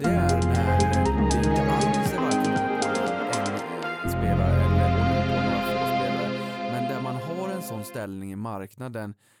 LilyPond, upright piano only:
\new Staff \with { instrumentName = "Upright piano" } { \time 4/4 \key f \minor \tempo 4 = 119 f16 f'16 aes'16 f16 f''16 c''16 aes16 c'16 aes'16 ees16 ees'16 ees16 ees''16 des''16 aes16 des'16 | ees16 c'16 ees'16 ees16 bes'16 aes'16 aes16 bes16 d'16 d16 c'16 d16 bes'16 f'16 f8~ | f8 r2. r8 | r1 | }